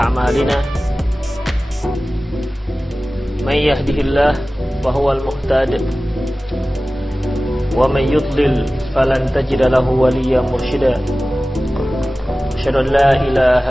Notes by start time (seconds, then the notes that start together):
0.03 D2 A3 C4 D4 E4 G4 C5 G5, kick, closed hi-hat
0.16 closed hi-hat
0.27 A4, open hi-hat
0.39 A1 A3 C4 E4 G4, closed hi-hat
0.51 D5, kick, clap, closed hi-hat
0.64 closed hi-hat
0.74 E2 G3 B3 D4 E4 F#4 D5, kick, open hi-hat
0.87 D2, closed hi-hat
0.99 kick, closed hi-hat
1.12 closed hi-hat
1.23 open hi-hat
1.36 closed hi-hat
1.47 kick, clap, closed hi-hat
1.59 closed hi-hat
1.71 muted fingered electric bass stroke, open hi-hat
1.83 D2 G3 B3 D4 F#4, closed hi-hat
1.95 A1 F#3 B3 C4 E4 F#4 B5, closed hi-hat
2.07 closed hi-hat
2.31 A2 F#3 B3 C4 E4
2.43 closed hi-hat
2.55 closed hi-hat
2.67 F#2 F#3 B3 C4 E4
2.79 F#1, closed hi-hat
2.91 F#3 A3 B3 D4 B4 A5, closed hi-hat
3.03 muted fingered electric bass stroke, closed hi-hat
3.15 G2
3.27 G2, closed hi-hat
3.38 F#3 A3 B3 D4, closed hi-hat
3.51 F#3 A3 B3 D4, closed hi-hat
3.63 D2 B4
3.75 G1, closed hi-hat
3.87 D2 G3 A3 C4 D4 E4 C5, closed hi-hat
3.99 closed hi-hat
4.11 A4
4.23 A1 G3 A3 C4 E4
4.35 closed hi-hat
4.47 closed hi-hat
4.58 E2 G3 B3 D4 E4 F#4 D5
4.71 D2, closed hi-hat
4.83 E1, closed hi-hat
4.95 closed hi-hat
5.19 A4, closed hi-hat
5.31 closed hi-hat
5.43 E2 G4, closed hi-hat
5.55 muted fingered electric bass stroke
5.67 A2 G3 B3 D4 F#4, closed hi-hat
5.78 A1 F#3 B3 C4 E4 B4 F#5, closed hi-hat
5.91 closed hi-hat
6.15 A2 F#3 B3 C4 E4
6.27 closed hi-hat
6.39 closed hi-hat
6.50 F#2 F#3 B3 C4 E4
6.63 F#1, closed hi-hat
6.74 F#3 A3 B3 D4 F#4 A5, closed hi-hat
6.87 muted fingered electric bass stroke, closed hi-hat
6.99 G2
7.11 G2, closed hi-hat
7.22 F#3 A3 B3 D4, closed hi-hat
7.35 F#3 A3 B3 D4, closed hi-hat
7.47 D2 B4
7.60 G1, closed hi-hat
7.71 D2 G3 A3 C4 D4 E4 C5 G5, closed hi-hat
7.84 closed hi-hat
7.95 A4
8.07 A1 G3 A3 C4 E4, closed hi-hat
8.19 D5, closed hi-hat
8.32 closed hi-hat
8.42 E2 G3 B3 D4 E4 F#4 D5
8.56 D2, closed hi-hat
8.67 E1, closed hi-hat
8.80 closed hi-hat
9.04 closed hi-hat
9.15 closed hi-hat
9.28 E2, closed hi-hat
9.39 muted fingered electric bass stroke
9.51 A2 G3 B3 D4 F#4, closed hi-hat
9.63 A1 F#3 B3 C4 E4 F#4 B5, closed hi-hat
9.76 closed hi-hat
9.99 A2 F#3 B3 C4 E4
10.11 closed hi-hat
10.24 closed hi-hat
10.35 F#2 F#3 B3 C4 E4
10.48 F#1, closed hi-hat
10.59 F#3 A3 B3 D4 B4 A5, closed hi-hat
10.72 muted fingered electric bass stroke, closed hi-hat
10.83 G2
10.96 G2, closed hi-hat
11.07 F#3 A3 B3 D4, closed hi-hat
11.19 F#3 A3 B3 D4, closed hi-hat
11.31 D2 B4
11.44 G1, closed hi-hat
11.55 D2 G3 A3 C4 D4 E4 C5, closed hi-hat
11.67 closed hi-hat
11.79 A4
11.91 A1 G3 A3 C4 E4
12.03 closed hi-hat
12.16 closed hi-hat
12.26 E2 G3 B3 D4 E4 F#4 D5
12.40 D2, closed hi-hat
12.51 E1, closed hi-hat
12.63 closed hi-hat
12.87 A4, closed hi-hat
12.99 closed hi-hat
13.11 E2 G4, closed hi-hat
13.23 muted fingered electric bass stroke
13.35 A2 G3 B3 D4 F#4, closed hi-hat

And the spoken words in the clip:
a'malina. May yahdihillah fa huwal muhtad wa may yudlil falan tajida lahu waliyyan mursyida. أشهد أن لا إله